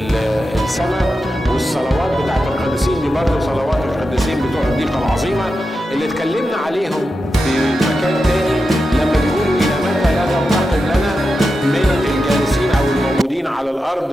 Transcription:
Already playing: A4
0.09 B1 B2 D#3 F#3 B3 D#4 B4, kick, floor tom, crash
0.31 F#3 B3 D#4 B4, floor tom
0.43 floor tom
0.54 B1 B2 D#3 F#3 B3 D#4 B4, kick, snare, floor tom
0.76 B1 F#3 B3 D#4 B4, floor tom
0.80 C#5
1.00 B1 D#5, kick, floor tom
1.22 B1 F#3 B3 D#4 B4 C#5
1.34 floor tom
1.44 D#2 F#3 B3 D#4 B4, kick
1.57 floor tom
1.68 A#4, mid tom
1.89 E1 E3 G#3 C#4 G#4 B4, kick, floor tom
2.13 C#4 G#4 B4, floor tom
2.25 floor tom
2.35 E1 E3 G#3 C#4 G#4 B4 C#5, kick, floor tom
2.58 E1 C#4 G#4 B4, floor tom
2.82 E1, kick, floor tom
3.03 E1 C#4 G#4 B4
3.16 floor tom, mid tom
3.26 G#1 G#3 C#4 G#4 B4, kick, mid tom
3.39 floor tom
3.50 mid tom
3.72 F#1 F#3 A#3 C#4 F#4, kick, floor tom
3.94 A#3 C#4 F#4, floor tom
4.06 floor tom
4.17 F#1 F#3 A#3 C#4 A#4, kick, snare, floor tom
4.21 F#4
4.39 F#1 C#4 F#4 B4, floor tom
4.44 A#3
4.61 F#1 C#5, kick, floor tom
4.83 F#1 C#4 F#4 D#5
4.88 A#3
4.97 floor tom
5.06 G#1 F#3 A#3 C#4 E5, kick
5.11 F#4
5.20 floor tom
5.29 A1 A3 C#4 E4 D#5, mid tom
5.33 A2 E3
5.51 A2 C#5
5.55 E3 A3 C#4 E4
5.74 C#4 E4 B4
5.79 A3
5.96 A2 E3 C#5
6.00 A3 C#4 E4
6.21 A3 C#4 E4
6.43 F#3 G#3 C#4 F#4
6.66 G#3 C#4 F#4
6.89 F#3 G#3 C#4 F#4, snare
7.11 mid tom
7.23 floor tom
7.34 D#2 D#3 F#3 A#3 D#4 F#4, kick, crash
7.47 snare
7.57 D#2 D#3 F#3 A#3 D#4 F#4 G#5 G#6, open hi-hat
7.79 D#2 D#3 F#3 A#3 D#4 F#4 F#5 F#6, snare, open hi-hat
8.02 D#3 F#3 A#3 D#4 F#4 E5 E6, open hi-hat
8.14 snare
8.24 D#2 D#3 F#3 A#3 D#4 F#4 D#5 D#6, kick, open hi-hat
8.46 A#1 D#3 F#3 A#3 D#4 F#4 D#5 D#6, open hi-hat
8.69 D#2 D#3 F#3 A#3 D#4 F#4 D#5 D#6, snare, open hi-hat
8.92 E2 D#3 F#3 A#3 D#4 F#4 D#5 D#6, kick, open hi-hat
9.14 F#1 F#2 C#3 F#3 A#3 C#4 F#4 C#5 C#6, kick, open hi-hat
9.27 snare
9.37 F#1 F#2 C#3 F#3 A#3 C#4 F#4 C#5 C#6, open hi-hat
9.59 F#1 F#2 C#3 F#3 A#3 C#4 F#4, snare, open hi-hat
9.82 F#2 C#3 F#3 A#3 C#4 F#4 A#4 A#5, open hi-hat
10.04 F#1 F#2 C#3 F#3 A#3 C#4 F#4, kick, open hi-hat
10.26 C#2 F#2 C#3 F#3 A#3 C#4 F#4, snare, open hi-hat
10.49 F#1 F#2 C#3 F#3 A#3 C#4 F#4, snare, open hi-hat
10.71 F#1 F#2 C#3 F#3 A#3 C#4 F#4, kick, open hi-hat
10.94 C#2 C#3 G#3 C#4 D#4, kick, open hi-hat
11.07 snare
11.17 C#2 C#3 G#3 C#4 D#4 G#5 G#6, open hi-hat
11.38 C#2 C#3 G#3 C#4 D#4 F#5 F#6, snare, open hi-hat
11.62 C#3 G#3 C#4 D#4, open hi-hat
11.74 snare
11.84 C#2 C#3 G#3 C#4 D#4 D#5 D#6, kick, open hi-hat
12.06 G#1 C#3 G#3 C#4 D#4, snare, open hi-hat
12.29 A#1 C#3 G#3 C#4 D#4 D#5 D#6, snare, open hi-hat
12.51 B1 B2 D#3 F#3 B3 C#4 D#4 C#5 C#6, kick, open hi-hat
12.73 B1 B2 D#3 F#3 B3 C#4 D#4, kick, open hi-hat
12.86 snare
12.96 B1 B2 D#3 F#3 B3 C#4 D#4 C#5 C#6, open hi-hat
13.18 B1 B2 D#3 B4, open hi-hat

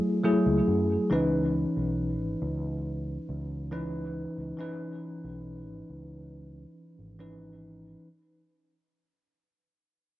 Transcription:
Already playing: F#3 A3 E4 G#4
0.24 F#3 A3 E4 G#4
0.46 C#2
0.68 F#2
1.10 C#2 E3 C#4 D#4 B4
1.76 B1
2.20 G#1
2.41 C#2
3.29 C#2
3.71 E3 C#4 D#4 B4
4.37 C#2
4.57 E3 C#4 D#4 B4
5.24 B1
5.68 G#1
5.90 C#2
6.99 G#1
7.19 E3 C#4 D#4 B4

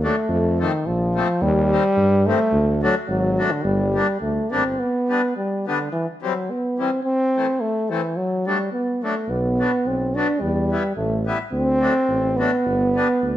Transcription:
0.03 F#3 A3 D4
0.29 F2
0.59 D#3 F3 A3 C4
0.85 A#1 F3
1.15 F3 A3 C4
1.41 D#2 G3
1.71 D#3 G3 C4
1.97 G2
2.27 D#3 G3 A3 C4
2.52 D2
2.83 F#3 A3 D4
3.08 G#1 F#3
3.38 F#3 A3 D4
3.51 D3
3.63 G1 G3
3.94 G3 A#3 D4
4.21 D2 A3
4.51 A1 G3 A#3 C4 D4
4.65 G1
4.80 B3
5.09 G3 B3 D4
5.37 G3
5.67 D3 G3 B3 D4
5.92 E3
6.22 E3 F#3 G3 C4
6.50 B3
6.78 E3 G3 C4
7.03 C4
7.36 E3 A3 C4
7.60 A3
7.90 E3 A3 C4
8.17 F#3
8.47 F#3 G3 A3 D4
8.72 B3
9.03 F#3 A3 D4
9.28 B1 B3
9.59 F#3 B3 D4
9.85 B1 C4
10.15 F#3 B3 D4
10.41 E2 G3
10.71 G3 B3 E4
10.96 A1 A3
11.26 G3 B3 E4
11.52 D2 C4
11.80 F#3 A3 D4
12.08 A1
12.36 F#3 A3 B3 D4
12.65 G1
12.96 G3 B3 D4
13.22 D2

